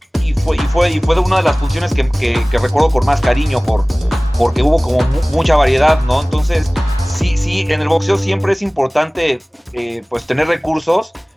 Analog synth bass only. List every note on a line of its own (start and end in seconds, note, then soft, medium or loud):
0.37 0.45 G2 medium
0.48 0.56 D2 medium
0.81 0.89 G2 loud
0.92 1.00 G2 medium
1.25 1.33 G2 loud
1.36 1.44 G2 medium
1.69 1.77 G2 loud
1.80 1.88 G2 medium
2.14 2.21 G2 loud
2.25 2.32 D2 medium
2.58 2.65 G2 medium
2.69 2.76 G2 medium
3.02 3.10 G2 loud
3.13 3.21 G2 medium
3.46 3.54 G2 loud
3.57 3.65 G2 medium
3.90 3.98 D#2 medium
4.01 4.09 A#1 medium
4.34 4.42 D#2 loud
4.45 4.53 D#2 medium
4.78 4.86 D#2 loud
4.89 4.97 D#2 medium
5.22 5.30 D#2 loud
5.33 5.41 D#2 medium
5.67 5.74 F2 medium
5.78 5.85 C2 medium
6.11 6.18 F2 medium
6.22 6.29 F2 medium
6.55 6.62 F2 loud
6.66 6.74 F2 medium
6.99 7.07 F2 loud
7.10 7.18 F2 medium
7.21 8.49 G2 loud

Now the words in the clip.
y fue, y fue, y fue una de las funciones que, recuerdo con más cariño, por, porque hubo como mucha variedad, ¿no? Entonces, sí, sí, en el boxeo siempre es importante eh, pues tener recursos